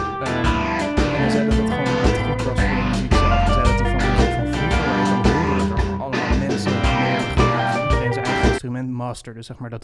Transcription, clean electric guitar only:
0.00 0.28 G4 loud
0.28 0.45 E4 medium
0.46 0.80 E4 medium
0.82 1.16 D4 medium
1.19 1.69 A3 medium
1.72 2.74 B3 medium
3.15 3.31 D5 medium
3.31 3.48 F5 medium
3.49 3.65 D5 medium
3.66 3.83 A#4 medium
3.85 4.01 F4 medium
4.03 4.19 G4 medium
4.22 4.39 F4 medium
4.39 4.55 D4 medium
4.57 4.73 G3 medium
4.73 4.90 A#3 medium
4.92 5.94 G3 loud
7.40 7.56 D5 medium
7.59 7.75 G5 medium
7.76 7.92 D5 medium
7.93 8.09 A#4 medium
8.11 8.27 G4 medium
8.29 8.45 G4 medium
8.46 8.58 G4 medium

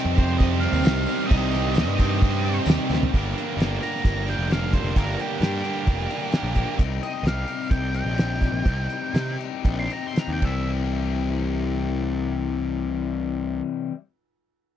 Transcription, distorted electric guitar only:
0.00 0.84 C3 medium
0.00 0.39 D#3 medium
0.00 0.18 G3 medium
0.00 0.16 C4 medium
0.00 0.15 G4 medium
0.15 0.85 G3 medium
0.15 0.85 C4 medium
0.15 0.87 G4 medium
0.84 1.29 C3 medium
0.84 1.30 D#3 medium
0.84 1.11 G3 loud
0.84 1.08 C4 loud
0.84 1.08 G4 loud
1.09 1.31 G3 medium
1.09 1.31 C4 medium
1.09 1.32 G4 medium
1.30 1.76 C3 medium
1.30 1.73 D#3 loud
1.30 1.53 G3 loud
1.30 1.51 C4 loud
1.30 1.51 G4 loud
1.52 1.73 G3 medium
1.52 1.74 C4 medium
1.52 1.76 G4 medium
1.74 2.20 D#3 medium
1.74 1.99 G3 medium
1.74 1.98 C4 medium
1.74 1.97 G4 medium
1.98 2.67 G3 medium
1.98 2.68 C4 medium
1.98 2.68 G4 medium
2.66 3.11 C3 medium
2.66 3.11 D#3 loud
2.66 2.91 G3 loud
2.66 2.89 C4 loud
2.66 2.87 G4 loud
2.88 3.11 G3 medium
2.88 3.11 C4 medium
2.88 3.10 G4 medium
3.11 3.56 G2 medium
3.11 3.56 D3 medium
3.11 3.36 G3 medium
3.11 3.36 A#3 medium
3.11 3.34 D4 medium
3.11 3.33 A#4 medium
3.34 3.58 G3 medium
3.34 3.58 A#3 medium
3.34 3.59 D4 medium
3.34 3.59 A#4 medium
3.57 4.28 G2 medium
3.57 4.03 D3 medium
3.57 3.84 G3 medium
3.57 3.83 A#3 medium
3.57 3.82 D4 medium
3.57 3.81 A#4 medium
3.81 4.03 G3 soft
3.81 4.03 A#3 medium
3.81 4.04 D4 medium
3.81 4.04 A#4 medium
4.03 4.28 G3 medium
4.03 4.27 A#3 medium
4.03 4.26 D4 medium
4.03 4.25 A#4 medium
4.27 4.73 G2 medium
4.27 4.73 D3 medium
4.27 4.48 G3 medium
4.27 4.49 A#3 medium
4.27 4.49 D4 medium
4.27 4.51 A#4 medium
4.49 4.75 G3 medium
4.49 4.73 A#3 medium
4.49 4.72 D4 medium
4.49 4.71 A#4 medium
4.72 4.95 G3 medium
4.72 4.96 A#3 medium
4.72 4.96 D4 medium
4.72 4.97 A#4 medium
4.95 5.39 G2 medium
4.95 5.39 D3 medium
4.95 5.19 G3 medium
4.95 5.18 A#3 medium
4.95 5.18 D4 medium
4.95 5.17 A#4 medium
5.18 5.40 G3 soft
5.18 5.41 A#3 soft
5.18 5.41 D4 medium
5.18 5.42 A#4 medium
5.40 5.86 G2 medium
5.40 5.86 D3 medium
5.40 5.66 G3 medium
5.40 5.65 A#3 medium
5.40 5.64 D4 medium
5.40 5.62 A#4 medium
5.64 5.86 G3 soft
5.64 5.87 A#3 medium
5.64 5.88 D4 medium
5.64 5.89 A#4 medium
5.87 6.11 G3 medium
5.87 6.10 A#3 medium
5.87 6.09 D4 medium
5.87 6.09 A#4 medium
6.10 6.56 G2 medium
6.10 6.57 D3 medium
6.10 6.31 G3 medium
6.10 6.33 A#3 medium
6.10 6.33 D4 medium
6.10 6.35 A#4 medium
6.33 6.56 G3 medium
6.33 6.56 A#3 medium
6.33 6.55 D4 medium
6.33 6.54 A#4 medium
6.55 6.78 G3 soft
6.55 6.77 A#3 medium
6.55 6.77 D4 medium
6.55 6.76 A#4 medium

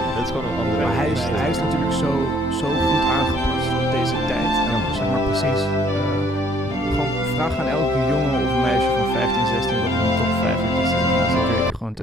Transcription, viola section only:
0.00 0.38 C4 soft
0.00 0.37 E4 soft
0.42 1.16 C4 soft
0.42 1.16 E4 soft
1.17 2.62 C4 soft
1.17 2.62 E4 soft
2.64 3.37 C4 soft
2.64 3.37 E4 soft
3.40 4.15 C4 soft
3.40 4.15 E4 soft
4.17 5.01 A3 soft
4.17 4.99 D4 soft
5.01 5.86 G3 soft
5.01 5.86 D4 soft
5.88 6.70 G3 soft
5.88 6.70 D4 soft
6.71 7.32 G3 soft
6.71 7.32 D4 soft
7.55 8.30 G3 soft
7.55 8.30 C4 soft
8.34 9.83 G3 soft
8.34 9.83 C4 soft
9.86 10.60 A3 medium
9.86 10.59 C4 medium
10.61 11.70 A3 medium
10.61 11.70 C4 medium

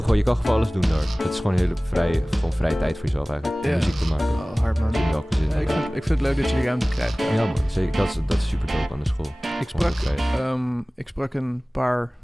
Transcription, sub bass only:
0.09 0.41 A1 loud
0.47 0.63 C#2 loud
0.84 1.16 A1 loud
1.59 2.08 F1 loud
2.15 2.31 G1 medium
2.33 2.66 A1 loud
2.71 2.87 F1 loud
3.83 4.15 A#1 medium
4.21 4.37 C2 medium
4.58 4.90 D2 medium
4.96 5.12 A#1 loud
5.33 5.65 A1 medium
6.07 6.40 A1 loud
6.45 6.61 C#2 loud
6.82 7.15 A1 medium
7.57 8.06 F1 loud
8.14 8.30 G1 medium
8.32 8.64 A1 loud
8.70 8.86 F1 loud
9.82 10.14 A#1 loud
10.20 10.36 C2 medium

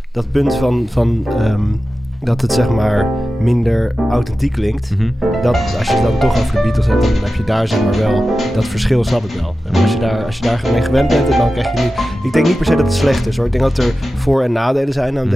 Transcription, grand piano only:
0.46 0.56 A3 medium
0.46 0.57 C4 soft
0.46 0.57 E4 soft
0.46 0.57 G4 medium
1.26 1.45 C4 soft
1.26 1.45 D4 soft
1.26 1.46 F4 soft
1.26 1.46 G4 soft
2.49 2.93 A3 medium
2.49 2.93 C4 soft
2.49 2.93 E4 soft
2.49 2.93 G4 medium
2.96 3.47 A3 soft
2.96 3.47 C4 soft
2.96 3.47 E4 soft
2.96 3.48 G4 medium
3.98 4.17 A#3 soft
3.98 4.17 D4 soft
3.98 4.17 E4 soft
3.98 4.17 G4 soft
5.22 5.65 F2 medium
5.22 5.65 A3 soft
5.22 5.65 C4 soft
5.22 5.65 E4 soft
5.22 5.65 A4 medium
5.34 5.54 E5 medium
5.54 5.86 F5 medium
5.87 6.33 A3 medium
5.87 6.33 C4 medium
5.87 6.33 E4 medium
5.87 6.33 G4 medium
5.87 6.20 G5 medium
6.21 6.35 F5 medium
6.34 6.39 E5 medium
6.56 6.88 D5 medium
6.90 7.02 A3 medium
6.90 7.02 B3 soft
6.90 7.02 D4 soft
6.90 7.02 F4 medium
6.90 7.54 B4 medium
7.72 7.91 G#3 medium
7.72 7.91 B3 soft
7.72 7.91 D4 medium
7.72 7.91 F4 medium
8.06 8.25 G#3 soft
8.06 8.25 B3 soft
8.06 8.25 D#4 soft
8.06 8.25 F#4 medium
8.27 8.56 A3 medium
8.27 8.57 C4 soft
8.27 8.57 E4 soft
8.27 8.57 G4 medium
9.76 10.26 A#3 medium
9.76 10.26 C#4 medium
9.76 10.26 F4 medium
9.76 10.26 G4 medium
10.65 11.08 C4 soft
10.65 11.08 E4 soft
10.65 11.08 F4 soft
10.65 11.08 A4 medium
10.74 10.79 E5 medium
10.97 11.29 F5 medium
11.11 11.61 C4 medium
11.11 11.61 E4 medium
11.11 11.62 F4 medium
11.11 11.62 A4 medium
11.32 11.63 G5 medium
11.65 11.78 F5 medium
11.77 11.99 E5 medium
11.98 12.96 C6 medium
12.34 12.44 A#3 medium
12.34 12.44 D4 medium
12.34 12.44 F4 medium
12.34 12.45 A4 medium
12.66 13.10 A#3 medium
12.66 13.10 C#4 medium
12.66 13.10 E4 medium
12.66 13.10 G#4 medium

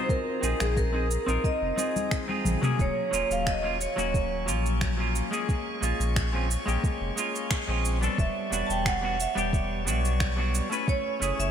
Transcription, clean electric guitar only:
0.00 0.38 C4 medium
0.00 0.39 D#4 medium
0.00 0.39 F4 medium
0.00 0.40 C5 medium
0.41 0.89 C4 medium
0.41 0.90 D#4 medium
0.41 0.90 F4 medium
0.41 0.91 G#4 medium
0.92 1.06 C4 medium
0.92 1.07 D#4 medium
0.92 1.08 G#4 loud
1.26 1.73 C4 medium
1.26 1.74 D#4 medium
1.26 1.74 F4 medium
1.26 1.75 A#4 medium
1.76 2.24 C4 medium
1.76 2.25 D#4 medium
1.76 2.25 F4 medium
1.76 2.26 G#4 medium
2.28 2.58 C4 medium
2.28 2.58 D#4 medium
2.28 2.59 F4 medium
2.28 2.59 G#4 medium
2.61 3.08 F#3 medium
2.61 3.09 A#3 medium
2.61 3.09 C#4 medium
2.61 3.09 G#4 loud
3.11 3.59 F#3 medium
3.11 3.59 A#3 medium
3.11 3.60 C#4 medium
3.11 3.60 F4 medium
3.62 3.76 F#3 medium
3.62 3.76 A#3 medium
3.62 3.77 C#4 medium
3.62 3.77 F4 loud
3.96 4.43 F#3 medium
3.96 4.43 A#3 medium
3.96 4.44 C#4 medium
3.96 4.44 F#4 loud
4.46 4.94 F#3 medium
4.46 4.94 A#3 medium
4.46 4.95 C#4 medium
4.46 4.95 F4 medium
4.97 5.27 F#3 medium
4.97 5.28 A#3 medium
4.97 5.28 C#4 medium
4.97 5.29 F4 medium
5.31 5.77 G#3 medium
5.31 5.78 A#3 medium
5.31 5.79 C#4 medium
5.31 5.79 G#4 loud
5.81 6.29 G#3 medium
5.81 6.29 A#3 medium
5.81 6.30 C#4 medium
5.81 6.30 F4 loud
6.32 6.46 G#3 medium
6.32 6.46 C4 medium
6.32 6.47 C#4 medium
6.32 6.47 F4 loud
6.66 7.12 G#3 medium
6.66 7.13 A#3 medium
6.66 7.13 C#4 medium
6.66 7.14 G4 loud
7.16 7.64 G#3 medium
7.16 7.64 A#3 medium
7.16 7.65 C#4 medium
7.16 7.65 F4 medium
7.67 7.97 G#3 medium
7.67 7.98 C4 medium
7.67 7.98 C#4 medium
7.67 7.99 F4 medium
8.01 8.47 G3 medium
8.01 8.48 B3 medium
8.01 8.48 D4 medium
8.01 8.49 A4 loud
8.50 8.98 G3 medium
8.50 8.99 B3 medium
8.50 8.99 D4 medium
8.50 9.00 F#4 medium
9.01 9.15 G3 medium
9.01 9.16 B3 medium
9.01 9.16 D4 medium
9.01 9.17 F#4 loud
9.35 9.82 G3 medium
9.35 9.83 B3 medium
9.35 9.83 D4 medium
9.35 9.84 G4 loud
9.85 10.33 G3 medium
9.85 10.34 B3 medium
9.85 10.34 D4 medium
9.85 10.35 F#4 medium
10.36 10.67 G3 medium
10.36 10.67 B3 medium
10.36 10.68 D4 medium
10.36 10.68 F#4 medium
10.70 11.17 A3 medium
10.70 11.17 C#4 medium
10.70 11.18 E4 medium
10.70 11.18 B4 loud
11.20 11.50 A3 medium
11.20 11.50 C#4 medium
11.20 11.50 E4 medium
11.20 11.50 G#4 medium

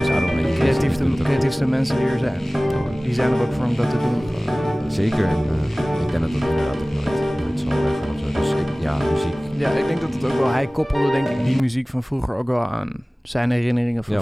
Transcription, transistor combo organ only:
0.00 0.19 D4 medium
0.00 0.19 G4 medium
0.00 0.19 A#4 medium
0.60 0.83 D4 medium
0.60 0.83 G4 medium
0.60 0.84 A#4 medium
1.25 1.48 D4 medium
1.25 1.48 G4 medium
1.25 1.48 A#4 medium
1.90 2.13 D4 medium
1.90 2.13 G4 medium
1.90 2.13 A#4 medium
2.54 2.77 D4 medium
2.54 2.77 G4 medium
2.54 2.77 C5 medium
3.19 3.42 D4 medium
3.19 3.42 G4 medium
3.19 3.42 A#4 medium
3.83 4.06 D4 medium
3.83 4.06 F#4 medium
3.83 4.07 A4 medium
4.47 4.70 D4 medium
4.47 4.71 F#4 medium
4.47 4.71 A4 medium
5.12 5.35 D4 medium
5.12 5.35 F#4 medium
5.12 5.36 A4 medium
5.77 6.00 D4 medium
5.77 6.00 F#4 medium
5.77 6.01 A4 medium
6.42 6.65 D4 medium
6.42 6.65 G4 medium
6.42 6.65 A#4 medium
7.07 7.30 D4 medium
7.07 7.30 G4 medium
7.07 7.30 A#4 medium
7.71 7.94 D4 medium
7.71 7.94 G4 medium
7.71 7.94 A#4 medium
8.36 8.59 D4 medium
8.36 8.59 G4 medium
8.36 8.59 A#4 medium
9.01 9.23 D4 medium
9.01 9.23 G4 medium
9.01 9.24 A4 medium
9.65 9.88 D4 medium
9.65 9.88 G4 medium
9.65 9.88 A#4 loud
10.30 10.52 D4 medium
10.30 10.53 G4 medium
10.30 10.53 A#4 medium
10.79 10.94 D5 medium
10.94 11.17 D4 medium
10.94 11.17 G4 medium
10.94 11.17 A#4 medium
10.94 11.25 A#5 medium

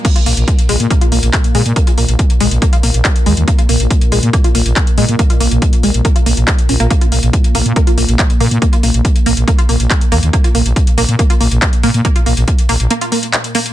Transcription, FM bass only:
0.26 0.33 A#1 medium
0.37 0.44 A#1 medium
0.69 0.76 A#1 loud
0.80 0.87 A#2 medium
1.12 1.19 A#1 medium
1.23 1.30 A#1 medium
1.55 1.62 A#2 medium
1.66 1.72 A#2 medium
1.98 2.05 A#1 medium
2.08 2.15 A#1 medium
2.40 2.47 A#1 medium
2.51 2.58 A#1 medium
2.83 2.90 A#1 medium
2.94 3.01 A#1 medium
3.26 3.33 D#2 medium
3.37 3.44 D#2 medium
3.69 3.76 A#1 loud
3.80 3.87 A#1 medium
4.12 4.19 A#1 medium
4.23 4.29 A#2 medium
4.55 4.62 A#1 loud
4.66 4.72 A#1 medium
4.98 5.05 A#2 medium
5.09 5.15 A#2 medium
5.41 5.47 A#1 medium
5.51 5.58 A#1 medium
5.83 5.90 A#1 medium
5.94 6.01 A#1 medium
6.26 6.33 A#1 loud
6.37 6.44 A#1 medium
6.69 6.76 A#1 loud
6.80 6.87 A#1 medium
7.12 7.19 A#1 medium
7.23 7.29 A#1 medium
7.55 7.62 A#1 medium
7.66 7.72 A#2 medium
7.98 8.05 A#1 medium
8.08 8.15 A#1 medium
8.40 8.47 A#2 medium
8.51 8.58 A#2 medium
8.83 8.90 A#1 medium
8.94 9.01 A#1 medium
9.26 9.33 A#1 loud
9.37 9.44 A#1 medium
9.69 9.76 A#1 loud
9.80 9.87 A#1 medium
10.12 10.19 D#2 medium
10.23 10.29 D#2 medium
10.55 10.62 A#1 medium
10.66 10.72 A#1 medium
10.98 11.05 A#1 loud
11.09 11.15 A#2 medium
11.41 11.47 A#1 medium
11.51 11.58 A#1 medium
11.83 11.90 A#2 medium
11.94 12.01 A#2 medium
12.26 12.33 A#1 medium
12.37 12.44 A#1 medium
12.69 12.76 A#1 loud
12.80 12.87 A#1 medium

